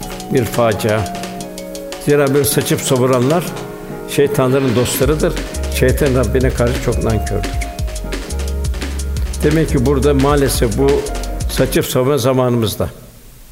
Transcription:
Already playing: ambient pad F#3 D#4 G#4 A#4 C#5, grand piano D#4 G#4 A#4, riser
0.00 grand piano F#3 D#4 G#4, vibraphone F#5, closed hi-hat
0.05 grand piano A#4
0.12 snare
0.20 vibraphone F#5, closed hi-hat
0.37 closed hi-hat
0.46 snare
0.54 snare, closed hi-hat
0.71 vibraphone G#5, closed hi-hat
0.89 vibraphone F5, closed hi-hat
0.98 snare
1.06 closed hi-hat
1.14 grand piano F#3 D#4 G#4 A#4, snare
1.23 snare, closed hi-hat
1.38 grand piano F#3 D#4 G#4, vibraphone D#5, closed hi-hat
1.43 grand piano C#5
1.58 vibraphone C#5, closed hi-hat
1.75 closed hi-hat
1.92 vibraphone F#5, snare, closed hi-hat
2.01 closed hi-hat
2.09 closed hi-hat
2.27 closed hi-hat
2.36 snare
2.44 closed hi-hat
2.52 grand piano F#3 D#4 G#4 A#4
2.61 snare, closed hi-hat
2.70 snare
2.76 grand piano F#3 D#4 G#4, closed hi-hat
2.81 grand piano A#4
2.87 snare
2.96 closed hi-hat
3.13 closed hi-hat
3.21 grand piano F#3 D#4 G#4 A#4, snare
3.30 snare, closed hi-hat
3.45 grand piano F#3 D#4 G#4, closed hi-hat
3.50 grand piano A#4
3.56 snare
3.90 grand piano F#3 D#4 G#4 A#4
4.24 grand piano F#3 D#4 G#4 A#4
4.33 grand piano F#3 D#4 G#4 A#4, reverse cymbal
4.50 grand piano F#3 D#4 G#4 A#4
4.67 grand piano F#3 D#4 G#4 A#4, snare
4.77 snare
4.85 grand piano F#3 D#4 G#4 A#4
4.94 snare
5.02 sub bass F#1, grand piano F#3 D#4 G#4 A#4, ambient pad D#4 G#4 A#4, kick, closed hi-hat
5.12 snare
5.20 closed hi-hat, shaker
5.28 grand piano F#3 D#4 G#4 A#4
5.37 vibraphone D#5, snare, closed hi-hat
5.46 snare
5.52 sub bass C#2, grand piano F#3 D#4 G#4, closed hi-hat, shaker
5.57 grand piano A#4
5.63 snare, shaker
5.72 vibraphone C#5, closed hi-hat
5.89 kick, closed hi-hat, shaker
5.98 snare
6.06 vibraphone D#5, snare, closed hi-hat, shaker
6.15 shaker
6.24 closed hi-hat, shaker
6.41 vibraphone A#4, kick, closed hi-hat
6.50 snare
6.58 vibraphone C#5, closed hi-hat, shaker
6.66 grand piano F#3 D#4 G#4 A#4, snare
6.75 sub bass D#1, snare, closed hi-hat
6.90 sub bass C#2, grand piano F#3 D#4 G#4, vibraphone D#5, kick, closed hi-hat, open hi-hat, shaker
6.95 grand piano C#5
7.01 shaker
7.10 vibraphone F5, closed hi-hat
7.27 sub bass F#1, closed hi-hat, shaker
7.44 snare, closed hi-hat, shaker
7.53 vibraphone F5, kick, closed hi-hat, shaker
7.61 vibraphone D#5, snare, closed hi-hat, shaker
7.79 sub bass F#1, kick, closed hi-hat
7.88 snare
7.96 closed hi-hat, shaker
8.04 grand piano F#3 D#4 G#4 A#4
8.13 snare, closed hi-hat
8.22 snare
8.28 sub bass C#2, grand piano F#3 D#4 G#4, closed hi-hat, shaker
8.33 grand piano A#4
8.39 snare, shaker
8.48 closed hi-hat
8.65 kick, closed hi-hat, shaker
8.74 snare
8.82 snare, closed hi-hat, shaker
8.91 shaker
8.99 closed hi-hat, shaker
9.17 kick, closed hi-hat
9.25 snare
9.34 closed hi-hat, shaker
9.42 grand piano F#3 D#4 G#4 A#4, snare
9.51 sub bass D#1, snare, closed hi-hat
9.67 sub bass C#2, grand piano F#3 D#4 G#4 C#5, kick, closed hi-hat, open hi-hat, shaker
9.77 shaker
9.86 closed hi-hat
10.01 grand piano F#3 D#4 G#4, closed hi-hat, shaker
10.06 grand piano D#5
10.20 sub bass D#1, snare, closed hi-hat, shaker
10.29 kick, snare, shaker
10.37 sub bass F#1, snare, closed hi-hat, shaker
10.46 snare
10.54 sub bass B1, ambient pad F3 C#4, kick, closed hi-hat
10.63 snare
10.72 closed hi-hat, shaker
10.80 grand piano B3 A#4 C#5 D#5 F5
10.89 snare, closed hi-hat
10.98 snare
11.04 sub bass F#1, grand piano B3 A#4 C#5 D#5, closed hi-hat, shaker
11.09 grand piano F5
11.15 snare, shaker
11.23 closed hi-hat
11.41 kick, closed hi-hat, shaker
11.50 snare
11.58 snare, closed hi-hat, shaker
11.67 shaker

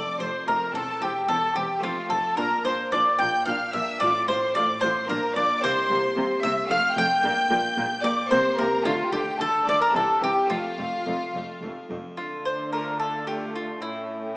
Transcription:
Already playing: harpsichord F2 A3 C4 F4, mandolin D5, violin section D5 D6
0.19 double bass section F1, cello section F2, harpsichord F2, viola section A3, mandolin C5, violin section C5 C6
0.46 double bass section F1, harpsichord F2, cello section F2, viola section A3, violin section A#4 A#5, mandolin A#4
0.72 double bass section E1, cello section E2, harpsichord E2 C4, viola section C4, violin section A4 A5, mandolin A4
1.01 double bass section E1, cello section E2, harpsichord E2, viola section C4, violin section G4 G5, mandolin G4
1.28 double bass section E1, cello section E2, harpsichord E2, viola section C4, violin section A4 A5, mandolin A4
1.56 double bass section E1, cello section E2, harpsichord E2, viola section C4, mandolin G4, violin section G4 G5
1.79 harpsichord A3 C4 F4, viola section C4
1.83 double bass section F1, harpsichord F2, cello section F2, violin section F4 F5, mandolin F4
2.10 double bass section F1, cello section F2, harpsichord F2, viola section C4, violin section A4 A5, mandolin A4
2.35 double bass section A#1, cello section A#2, harpsichord A#2 D4 F4, viola section D4, mandolin A#4, violin section A#4 A#5
2.64 double bass section A#1, cello section A#2, harpsichord A#2, viola section D4, mandolin C5, violin section C5 C6
2.92 double bass section A#1, cello section A#2, harpsichord A#2, viola section D4, mandolin D5, violin section D5 D6
3.19 double bass section A#1, harpsichord A#2, cello section A#2, viola section D4, mandolin G5, violin section G5 G6
3.46 double bass section A#1, cello section A#2, harpsichord A#2, viola section D4, mandolin F5, violin section F5 F6
3.73 double bass section A#1, harpsichord A#2, cello section A#2, viola section D4, violin section E5 E6, mandolin E5
3.99 double bass section A1, harpsichord A2 C4 F4, cello section A2, viola section F4, violin section D5 D6, mandolin D5
4.28 double bass section A1, harpsichord A2, cello section A2, viola section F4, violin section C5 C6, mandolin C5
4.55 double bass section A1, harpsichord A2, cello section A2, viola section F4, violin section D5 D6, mandolin D5
4.81 double bass section A1, harpsichord A2, cello section A2, viola section F4, mandolin C5, violin section C5 C6
5.05 harpsichord A#3 D4 F4, violin section A#4
5.09 double bass section A#1, harpsichord A#2, cello section A#2, viola section D4, mandolin A#4, violin section A#5
5.35 double bass section A#1, cello section A#2, harpsichord A#2, viola section D4, violin section D5 D6, mandolin D5
5.58 harpsichord A#3 C4 E4, violin section C6
5.63 double bass section C2, harpsichord C3, cello section C3, viola section A#3, violin section C5, mandolin C5
5.90 double bass section C2, cello section C3, harpsichord C3, viola section A#3
6.16 double bass section C2, harpsichord C3, cello section C3, viola section A#3
6.42 double bass section C2, harpsichord C3, cello section C3, viola section A#3, violin section E5 E6, mandolin E5
6.65 harpsichord A3 C4 F4, violin section F5
6.69 double bass section F1, harpsichord F2, cello section F2, viola section A3, mandolin F5, violin section F6
6.93 double bass section F1, harpsichord F2, cello section F2, viola section A3, violin section G5 G6
6.98 mandolin G5
7.21 double bass section A#1, harpsichord A#2 A#3 D4, cello section A#2, viola section A#3
7.50 double bass section A#1, harpsichord A#2, cello section A#2, viola section A#3
7.77 double bass section A#1, harpsichord A#2, cello section A#2, viola section A#3
8.02 double bass section A#1, harpsichord A#2, cello section A#2, viola section A#3, violin section D5 D6, mandolin D5
8.27 double bass section C2, harpsichord C3 A#3 E4, cello section C3, viola section A#3, violin section C5 C6, mandolin C5
8.57 double bass section C2, cello section C3, harpsichord C3, viola section A#3, violin section A#4 A#5, mandolin A#4
8.82 double bass section D2, harpsichord D3 A3 F4, cello section D3, viola section A3, violin section F4 F5, mandolin F4
9.10 double bass section D2, harpsichord D3, cello section D3, viola section A3, violin section G4 G5, mandolin G4
9.38 double bass section D2, harpsichord D3, cello section D3, viola section A3, violin section A4 A5, mandolin A4
9.66 double bass section D2, harpsichord D3, cello section D3, viola section A3, violin section D5 D6, mandolin D5
9.80 violin section A#4 A#5, mandolin A#4
9.90 harpsichord C3 C4 E4
9.94 double bass section C2, cello section C3, viola section E3, violin section A4 A5, mandolin A4
10.21 double bass section C2, harpsichord C3, cello section C3, viola section E3, violin section G4 G5, mandolin G4
10.45 harpsichord A3 C4 F4
10.49 double bass section F1, cello section F2, harpsichord F2, viola section A3, mandolin F4, violin section F4 F5
10.78 double bass section F1, harpsichord F2, cello section F2, viola section A3
11.06 double bass section F1, cello section F2, harpsichord F2, viola section A3
11.34 double bass section F1, cello section F2, harpsichord F2, viola section A3
11.62 double bass section F1, cello section F2, harpsichord F2, viola section A3
11.90 double bass section F1, cello section F2, harpsichord F2, viola section A3
12.17 cello section D3, harpsichord D3, viola section A3, violin section D4 F5, mandolin F4
12.45 mandolin C5
12.73 harpsichord A3 D4 F4, mandolin A#4
13.00 mandolin A4
13.27 harpsichord A3 D4 F4, mandolin G4
13.56 mandolin F4
13.79 harpsichord A2, cello section A2, violin section C#4 G5, mandolin E4

